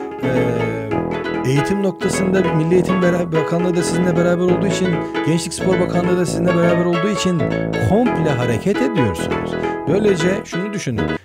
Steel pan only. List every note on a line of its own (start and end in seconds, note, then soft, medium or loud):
0.03 0.09 G#4 medium
0.11 0.17 G#4 medium
0.19 0.24 G#4 medium
0.25 0.32 G#4 medium
0.33 0.39 G#4 medium
0.41 0.46 G#4 medium
0.48 0.54 G#4 medium
0.56 0.62 G#4 medium
0.91 1.11 E4 medium
0.91 1.13 G#4 medium
1.11 1.33 F#4 medium
1.11 1.35 A4 medium
1.34 1.56 E4 medium
1.34 1.55 G#4 medium
1.56 2.43 E4 medium
1.56 2.47 G#4 loud
2.44 2.89 G#4 medium
2.44 2.91 B4 loud
2.89 3.33 A4 medium
2.89 3.36 C#5 loud
3.35 3.58 G#4 medium
3.35 3.58 B4 loud
3.59 3.68 E4 medium
3.59 3.65 G#4 medium
3.67 3.72 G#4 medium
3.74 3.78 G#4 medium
3.79 3.86 G#4 medium
3.87 3.93 G#4 medium
3.94 4.01 G#4 medium
4.02 4.10 G#4 medium
4.11 4.18 G#4 medium
4.48 4.69 E4 medium
4.48 4.71 G#4 medium
4.70 4.92 F#4 medium
4.70 4.93 A4 medium
4.93 5.14 E4 medium
4.93 5.13 G#4 medium
5.15 6.02 E4 medium
5.15 6.07 G#4 medium
6.04 6.47 F#4 medium
6.04 6.49 A4 loud
6.48 6.70 A4 medium
6.48 6.72 C#5 medium
6.69 6.93 A4 medium
6.69 6.94 D#5 loud
6.93 7.14 C#5 medium
6.93 7.14 E5 loud
7.15 7.80 A4 medium
7.15 7.79 C#5 medium
8.06 8.48 E4 medium
8.06 8.48 G#4 loud
8.74 8.95 E4 medium
8.74 8.95 G#4 medium
8.96 9.28 G#4 medium
8.96 9.32 B4 loud
9.31 9.61 F#4 medium
9.31 9.65 A4 loud
9.63 11.16 E4 medium
9.63 11.16 G#4 medium